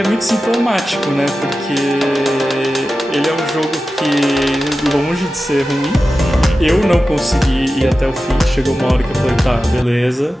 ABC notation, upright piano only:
X:1
M:4/4
L:1/16
Q:"Swing 16ths" 1/4=122
K:Fmix
V:1 name="Upright piano"
[F,FAce] z [F,FAce] [F,FAce] z3 [G,FGBd]3 [G,FGBd] [G,FGBf]4- [G,FGBf] | [C,EBcd] z [C,EBcd] [C,EBcd] z3 [B,FABd]3 [B,FABd] [B,FABf]4- [B,FABf] | [F,FAce] z [F,FAce] [F,FAce] z3 [G,FGBd] z8 | [C,EBcd] z [C,EBcd] [C,EBcd] z3 [B,FABd]3 [B,FABd] [B,FABf]4- [B,FABf] |
[F,FAce] z [F,FAce] [F,FAce] z3 [G,FGBd]3 [G,FGBd] [G,FGBf]4- [G,FGBf] |]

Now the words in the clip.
é muito sintomático, né? Porque ele é um jogo que longe de ser ruim, uhum. eu não consegui ir até o fim. Chegou uma hora que eu falei, tá, beleza.